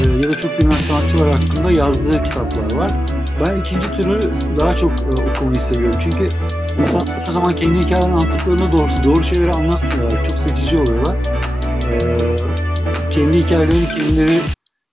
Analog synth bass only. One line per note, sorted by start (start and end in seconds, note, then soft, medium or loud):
0.04 0.13 E2 loud
0.71 0.78 E2 loud
0.80 0.97 E2 medium
0.99 1.54 E2 loud
1.56 2.87 D2 medium
2.89 4.58 C#2 medium
4.60 5.91 B1 medium
5.93 7.62 E2 medium
7.64 8.95 D2 medium
8.96 10.65 C#2 medium
10.67 11.98 B1 medium
12.00 13.69 E2 medium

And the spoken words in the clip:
ya da çok bilinen sanatçılar hakkında yazdığı kitaplar var. Ben ikinci türü daha çok e, okumayı seviyorum. Çünkü insanlar her zaman kendi hikayelerini anlattıklarında doğru, doğru şeyleri anlatmıyorlar. Çok seçici oluyorlar. E, kendi hikayelerini kendileri